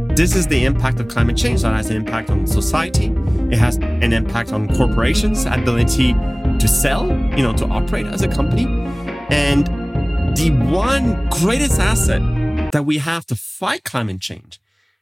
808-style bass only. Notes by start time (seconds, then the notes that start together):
0.10 D#1
0.32 A#1
0.43 D#1
0.54 D#1
1.19 C2
1.41 C3
1.52 C2
2.29 C2
2.51 C2
2.94 C2
3.16 G2
3.27 C2
3.60 C2
3.82 D#2
4.04 C2
4.70 F1
5.02 F1
5.46 F2
5.63 F1
5.79 C2
6.01 F1
6.45 F1
7.10 F1
7.32 C2
7.43 F1
7.54 F1
8.20 A#1
8.42 A#2
8.53 A#1
9.29 A#1
9.51 A#1
9.95 A#1
10.17 F2
10.28 A#1
10.61 A#1
10.83 C#2
11.05 A#1
11.48 G#1
11.70 D#1
12.03 D#1
12.47 D#2
12.63 D#1